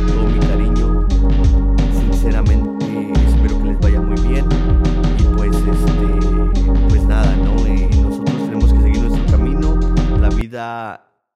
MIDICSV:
0, 0, Header, 1, 4, 480
1, 0, Start_track
1, 0, Key_signature, -4, "minor"
1, 0, Tempo, 681818
1, 1735, Time_signature, 4, 2, 24, 8
1, 7331, End_track
2, 0, Start_track
2, 0, Title_t, "Tonewheel organ"
2, 0, Program_c, 0, 16
2, 0, Note_on_c, 0, 53, 77
2, 0, Note_on_c, 0, 63, 68
2, 0, Note_on_c, 0, 68, 78
2, 722, Note_off_c, 0, 53, 0
2, 735, Note_off_c, 0, 63, 0
2, 748, Note_off_c, 0, 68, 0
2, 755, Note_on_c, 0, 55, 72
2, 781, Note_on_c, 0, 61, 66
2, 809, Note_on_c, 0, 70, 80
2, 1682, Note_off_c, 0, 55, 0
2, 1695, Note_off_c, 0, 61, 0
2, 1709, Note_off_c, 0, 70, 0
2, 1713, Note_on_c, 0, 56, 74
2, 1740, Note_on_c, 0, 61, 67
2, 1767, Note_on_c, 0, 70, 81
2, 2641, Note_off_c, 0, 56, 0
2, 2655, Note_off_c, 0, 61, 0
2, 2668, Note_off_c, 0, 70, 0
2, 2673, Note_on_c, 0, 53, 76
2, 2698, Note_on_c, 0, 63, 66
2, 2726, Note_on_c, 0, 67, 81
2, 3601, Note_off_c, 0, 53, 0
2, 3614, Note_off_c, 0, 63, 0
2, 3628, Note_off_c, 0, 67, 0
2, 3633, Note_on_c, 0, 53, 76
2, 3660, Note_on_c, 0, 63, 70
2, 3686, Note_on_c, 0, 68, 88
2, 4561, Note_off_c, 0, 53, 0
2, 4575, Note_off_c, 0, 63, 0
2, 4588, Note_off_c, 0, 68, 0
2, 4594, Note_on_c, 0, 55, 70
2, 4620, Note_on_c, 0, 61, 65
2, 4646, Note_on_c, 0, 70, 84
2, 5522, Note_off_c, 0, 55, 0
2, 5535, Note_off_c, 0, 61, 0
2, 5548, Note_off_c, 0, 70, 0
2, 5558, Note_on_c, 0, 56, 78
2, 5585, Note_on_c, 0, 61, 70
2, 5612, Note_on_c, 0, 70, 83
2, 6484, Note_off_c, 0, 56, 0
2, 6497, Note_off_c, 0, 61, 0
2, 6511, Note_off_c, 0, 70, 0
2, 6514, Note_on_c, 0, 53, 74
2, 6541, Note_on_c, 0, 63, 64
2, 6568, Note_on_c, 0, 67, 79
2, 7331, Note_off_c, 0, 53, 0
2, 7331, Note_off_c, 0, 63, 0
2, 7331, Note_off_c, 0, 67, 0
2, 7331, End_track
3, 0, Start_track
3, 0, Title_t, "Sub bass"
3, 0, Program_c, 1, 38
3, 0, Note_on_c, 1, 29, 90
3, 756, Note_off_c, 1, 29, 0
3, 777, Note_on_c, 1, 31, 90
3, 1257, Note_on_c, 1, 29, 96
3, 1268, Note_off_c, 1, 31, 0
3, 1715, Note_off_c, 1, 29, 0
3, 2218, Note_on_c, 1, 34, 84
3, 2431, Note_off_c, 1, 34, 0
3, 2460, Note_on_c, 1, 27, 88
3, 2917, Note_off_c, 1, 27, 0
3, 2941, Note_on_c, 1, 29, 74
3, 3637, Note_off_c, 1, 29, 0
3, 3657, Note_on_c, 1, 29, 96
3, 4622, Note_on_c, 1, 31, 90
3, 4632, Note_off_c, 1, 29, 0
3, 5102, Note_on_c, 1, 29, 98
3, 5112, Note_off_c, 1, 31, 0
3, 5558, Note_off_c, 1, 29, 0
3, 6061, Note_on_c, 1, 34, 84
3, 6272, Note_off_c, 1, 34, 0
3, 6302, Note_on_c, 1, 27, 85
3, 6758, Note_off_c, 1, 27, 0
3, 6781, Note_on_c, 1, 29, 81
3, 7331, Note_off_c, 1, 29, 0
3, 7331, End_track
4, 0, Start_track
4, 0, Title_t, "Drums"
4, 55, Note_on_c, 9, 42, 62
4, 59, Note_on_c, 9, 38, 35
4, 125, Note_off_c, 9, 42, 0
4, 129, Note_off_c, 9, 38, 0
4, 191, Note_on_c, 9, 38, 40
4, 261, Note_off_c, 9, 38, 0
4, 292, Note_on_c, 9, 42, 76
4, 296, Note_on_c, 9, 38, 109
4, 362, Note_off_c, 9, 42, 0
4, 367, Note_off_c, 9, 38, 0
4, 534, Note_on_c, 9, 42, 60
4, 604, Note_off_c, 9, 42, 0
4, 775, Note_on_c, 9, 42, 77
4, 846, Note_off_c, 9, 42, 0
4, 914, Note_on_c, 9, 38, 42
4, 984, Note_off_c, 9, 38, 0
4, 1014, Note_on_c, 9, 36, 92
4, 1015, Note_on_c, 9, 42, 66
4, 1084, Note_off_c, 9, 36, 0
4, 1085, Note_off_c, 9, 42, 0
4, 1254, Note_on_c, 9, 42, 76
4, 1258, Note_on_c, 9, 38, 106
4, 1324, Note_off_c, 9, 42, 0
4, 1328, Note_off_c, 9, 38, 0
4, 1394, Note_on_c, 9, 38, 35
4, 1465, Note_off_c, 9, 38, 0
4, 1496, Note_on_c, 9, 42, 62
4, 1566, Note_off_c, 9, 42, 0
4, 1628, Note_on_c, 9, 42, 37
4, 1698, Note_off_c, 9, 42, 0
4, 1734, Note_on_c, 9, 36, 105
4, 1734, Note_on_c, 9, 42, 80
4, 1804, Note_off_c, 9, 36, 0
4, 1804, Note_off_c, 9, 42, 0
4, 1974, Note_on_c, 9, 42, 59
4, 1978, Note_on_c, 9, 38, 46
4, 2045, Note_off_c, 9, 42, 0
4, 2049, Note_off_c, 9, 38, 0
4, 2215, Note_on_c, 9, 42, 82
4, 2219, Note_on_c, 9, 38, 105
4, 2285, Note_off_c, 9, 42, 0
4, 2290, Note_off_c, 9, 38, 0
4, 2352, Note_on_c, 9, 38, 45
4, 2423, Note_off_c, 9, 38, 0
4, 2453, Note_on_c, 9, 42, 60
4, 2524, Note_off_c, 9, 42, 0
4, 2693, Note_on_c, 9, 42, 77
4, 2694, Note_on_c, 9, 36, 96
4, 2763, Note_off_c, 9, 42, 0
4, 2764, Note_off_c, 9, 36, 0
4, 2933, Note_on_c, 9, 42, 65
4, 3004, Note_off_c, 9, 42, 0
4, 3067, Note_on_c, 9, 42, 38
4, 3137, Note_off_c, 9, 42, 0
4, 3172, Note_on_c, 9, 42, 85
4, 3176, Note_on_c, 9, 38, 103
4, 3242, Note_off_c, 9, 42, 0
4, 3246, Note_off_c, 9, 38, 0
4, 3308, Note_on_c, 9, 36, 86
4, 3378, Note_off_c, 9, 36, 0
4, 3412, Note_on_c, 9, 42, 73
4, 3416, Note_on_c, 9, 38, 94
4, 3482, Note_off_c, 9, 42, 0
4, 3486, Note_off_c, 9, 38, 0
4, 3545, Note_on_c, 9, 42, 73
4, 3549, Note_on_c, 9, 38, 93
4, 3615, Note_off_c, 9, 42, 0
4, 3619, Note_off_c, 9, 38, 0
4, 3651, Note_on_c, 9, 42, 87
4, 3654, Note_on_c, 9, 36, 102
4, 3721, Note_off_c, 9, 42, 0
4, 3724, Note_off_c, 9, 36, 0
4, 3787, Note_on_c, 9, 42, 41
4, 3857, Note_off_c, 9, 42, 0
4, 3891, Note_on_c, 9, 42, 63
4, 3895, Note_on_c, 9, 38, 35
4, 3962, Note_off_c, 9, 42, 0
4, 3966, Note_off_c, 9, 38, 0
4, 4031, Note_on_c, 9, 38, 45
4, 4102, Note_off_c, 9, 38, 0
4, 4133, Note_on_c, 9, 42, 81
4, 4137, Note_on_c, 9, 38, 106
4, 4203, Note_off_c, 9, 42, 0
4, 4207, Note_off_c, 9, 38, 0
4, 4374, Note_on_c, 9, 42, 57
4, 4444, Note_off_c, 9, 42, 0
4, 4613, Note_on_c, 9, 42, 79
4, 4683, Note_off_c, 9, 42, 0
4, 4752, Note_on_c, 9, 38, 45
4, 4823, Note_off_c, 9, 38, 0
4, 4855, Note_on_c, 9, 36, 94
4, 4855, Note_on_c, 9, 42, 69
4, 4925, Note_off_c, 9, 42, 0
4, 4926, Note_off_c, 9, 36, 0
4, 5092, Note_on_c, 9, 42, 83
4, 5097, Note_on_c, 9, 38, 113
4, 5163, Note_off_c, 9, 42, 0
4, 5167, Note_off_c, 9, 38, 0
4, 5235, Note_on_c, 9, 38, 34
4, 5305, Note_off_c, 9, 38, 0
4, 5336, Note_on_c, 9, 42, 64
4, 5407, Note_off_c, 9, 42, 0
4, 5471, Note_on_c, 9, 42, 41
4, 5541, Note_off_c, 9, 42, 0
4, 5577, Note_on_c, 9, 36, 103
4, 5577, Note_on_c, 9, 42, 82
4, 5647, Note_off_c, 9, 36, 0
4, 5648, Note_off_c, 9, 42, 0
4, 5818, Note_on_c, 9, 42, 70
4, 5823, Note_on_c, 9, 38, 100
4, 5889, Note_off_c, 9, 42, 0
4, 5893, Note_off_c, 9, 38, 0
4, 6057, Note_on_c, 9, 42, 58
4, 6128, Note_off_c, 9, 42, 0
4, 6295, Note_on_c, 9, 42, 74
4, 6365, Note_off_c, 9, 42, 0
4, 6435, Note_on_c, 9, 38, 42
4, 6506, Note_off_c, 9, 38, 0
4, 6534, Note_on_c, 9, 42, 81
4, 6536, Note_on_c, 9, 36, 101
4, 6605, Note_off_c, 9, 42, 0
4, 6606, Note_off_c, 9, 36, 0
4, 6776, Note_on_c, 9, 42, 66
4, 6846, Note_off_c, 9, 42, 0
4, 6910, Note_on_c, 9, 42, 41
4, 6981, Note_off_c, 9, 42, 0
4, 7017, Note_on_c, 9, 42, 80
4, 7021, Note_on_c, 9, 38, 100
4, 7087, Note_off_c, 9, 42, 0
4, 7091, Note_off_c, 9, 38, 0
4, 7150, Note_on_c, 9, 36, 85
4, 7220, Note_off_c, 9, 36, 0
4, 7256, Note_on_c, 9, 42, 59
4, 7326, Note_off_c, 9, 42, 0
4, 7331, End_track
0, 0, End_of_file